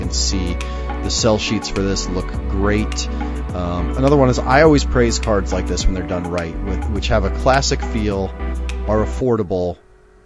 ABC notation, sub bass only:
X:1
M:4/4
L:1/16
Q:1/4=104
K:Bm
V:1 name="Sub bass" clef=bass
B,,,8 z4 F,,,4 | B,,,8 z2 B,,,6 | B,,,8 z4 z F,,, B,,, D,, | B,,,8 z2 B,,,6 |]